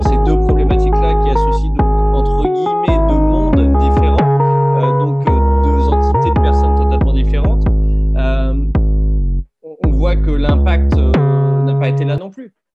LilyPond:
<<
  \new Staff \with { instrumentName = "Clean electric guitar" } { \time 4/4 \key cis \dorian \tempo 4 = 138 gis'8 fis'4 fis'8 gis'4 ais'8 r8 | gis'4. fis'8 gis'8 e'8 dis'4 | cis'8 gis'4 gis'8 ais'4 b'8 r8 | ais'4. gis'8 ais'8 gis'4. |
r1 | r1 | r1 | }
  \new Staff \with { instrumentName = "808-style bass" } { \clef bass \time 4/4 \key cis \dorian gis,,4 gis,,8 gis,,2~ gis,,8 | gis,,4 fis,,8 r4 gis,,4 fis,,8 | cis,4 cis,8 cis2~ cis8 | cis,2 cis16 cis,16 cis,4. |
gis,,4 gis,,8 gis,,2~ gis,,8 | gis,,4 fis,,8 r4 gis,,4 fis,,8 | cis,4 cis,8 cis2~ cis8 | }
>>